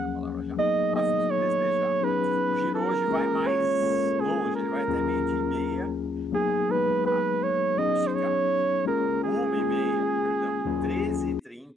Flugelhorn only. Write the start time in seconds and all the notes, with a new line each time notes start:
Already playing: F#5
0.59 D#5
0.96 D#5
1.31 C#5
2.04 B4
2.75 A#4
3.47 C#5
4.20 G#4
4.56 A#4
6.35 G#4
6.71 B4
7.07 B4
7.43 C#5
7.78 D#5
8.07 C5
8.15 C#5
8.87 A#4
9.24 G#4